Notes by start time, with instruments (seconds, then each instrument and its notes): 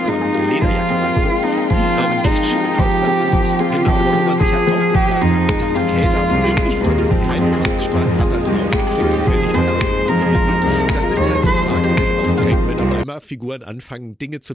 Already playing: grand piano F3 G#3 C4 F4 G4, string section F3 G#3 A#3 D#4
0.07 grand piano G#3, cello D#4, closed hi-hat
0.21 synth arpeggio sound G#4
0.34 synth arpeggio sound F4, grand piano G4, closed hi-hat
0.41 string section G5
0.49 synth arpeggio sound G4
0.61 grand piano F3, cello F4, kick
0.75 closed hi-hat
0.89 grand piano C4, synth arpeggio sound G#4, closed hi-hat
1.04 synth arpeggio sound F4
1.16 grand piano G#3, synth arpeggio sound G4, kick, closed hi-hat
1.43 grand piano C4, cello D#4, closed hi-hat
1.58 synth arpeggio sound G#4
1.70 grand piano F3, cello F4, kick, closed hi-hat
1.97 grand piano C4, synth arpeggio sound G#4, closed hi-hat
2.11 synth arpeggio sound F4
2.24 grand piano G#3, cello D#4, synth arpeggio sound G4, kick, closed hi-hat
2.51 grand piano C4, closed hi-hat
2.65 synth arpeggio sound G#4
2.78 grand piano F3, cello G4, kick
2.92 closed hi-hat
3.05 grand piano C4, synth arpeggio sound G#4, closed hi-hat
3.19 synth arpeggio sound F4, closed hi-hat
3.32 grand piano F3, kick, closed hi-hat
3.53 cello G4
3.59 grand piano C4, cello F4, synth arpeggio sound G#4, closed hi-hat
3.73 synth arpeggio sound F4
3.86 grand piano F3, cello G4, synth arpeggio sound G#4, kick, closed hi-hat
3.99 synth arpeggio sound F4
4.13 grand piano F3, synth arpeggio sound G#4, closed hi-hat
4.26 synth arpeggio sound F4, closed hi-hat
4.40 grand piano F3, synth arpeggio sound G#4, cello G#4, kick, closed hi-hat
4.54 synth arpeggio sound F4
4.67 grand piano F3, synth arpeggio sound G#4, closed hi-hat
4.80 synth arpeggio sound F4
4.94 grand piano F3, string section F3, synth arpeggio sound F4, cello G4, kick
5.07 synth arpeggio sound G4, closed hi-hat
5.21 cello section F2, grand piano C4, cello D#4, string section D#4, closed hi-hat
5.28 string section A#3
5.39 string section G#3
5.49 grand piano G#3, synth arpeggio sound G#4, finger snap, kick, closed hi-hat
5.62 synth arpeggio sound F4
5.74 cello section F2, grand piano C4, cello F4, synth arpeggio sound G4, closed hi-hat
5.89 cello section F2
6.03 grand piano F4, kick, closed hi-hat
6.16 synth arpeggio sound G#4
6.30 cello section C2, grand piano C4, synth arpeggio sound F4, closed hi-hat
6.44 synth arpeggio sound G4
6.57 grand piano G#3, finger snap, kick, closed hi-hat
6.82 cello section D#2, cello A#3, grand piano G4, synth arpeggio sound G#4, closed hi-hat
6.98 synth arpeggio sound F4
7.10 grand piano F3, cello C4, synth arpeggio sound G4, kick
7.24 closed hi-hat
7.38 cello section F2, cello C4, grand piano C4, closed hi-hat
7.53 synth arpeggio sound G#4
7.65 grand piano G#3, synth arpeggio sound F4, finger snap, kick, closed hi-hat
7.79 synth arpeggio sound G4
7.92 cello section F2, grand piano C4, closed hi-hat
8.05 cello section F2, mid tom
8.19 grand piano F4, synth arpeggio sound G#4, kick, closed hi-hat
8.33 synth arpeggio sound F4
8.45 cello section C2, grand piano C4, synth arpeggio sound G4, closed hi-hat
8.73 grand piano G#3, cello G4, finger snap, kick, closed hi-hat
8.87 synth arpeggio sound G#4
9.00 cello section D#2, synth arpeggio sound F4, grand piano G4, closed hi-hat
9.14 synth arpeggio sound G4
9.27 grand piano F3, cello G#4, kick
9.40 closed hi-hat
9.54 cello section F2, grand piano C4, synth arpeggio sound G#4, cello C5, closed hi-hat
9.68 synth arpeggio sound F4
9.81 grand piano G#3, synth arpeggio sound G4, finger snap, kick, closed hi-hat
10.08 cello section F2, grand piano C4, cello A#4, closed hi-hat
10.21 cello section F2, synth arpeggio sound G#4
10.35 synth arpeggio sound F4, grand piano F4, kick, closed hi-hat
10.48 synth arpeggio sound G4
10.62 cello section C2, grand piano C4, closed hi-hat
10.89 grand piano G#3, synth arpeggio sound G#4, finger snap, kick, closed hi-hat
11.03 synth arpeggio sound F4
11.16 cello section D#2, grand piano G4, synth arpeggio sound G4, cello C#5, closed hi-hat
11.43 grand piano F3, cello C5, kick
11.57 synth arpeggio sound G#4, closed hi-hat
11.70 cello section F2, grand piano C4, synth arpeggio sound F4, cello C5, closed hi-hat
11.84 synth arpeggio sound G4, closed hi-hat
11.97 grand piano G#3, finger snap, kick, closed hi-hat
12.24 cello section F2, grand piano C4, synth arpeggio sound G#4, closed hi-hat
12.37 cello section F2, synth arpeggio sound F4, mid tom
12.51 grand piano F4, synth arpeggio sound G4, kick, closed hi-hat
12.78 cello section C2, grand piano F4, closed hi-hat
12.91 synth arpeggio sound C5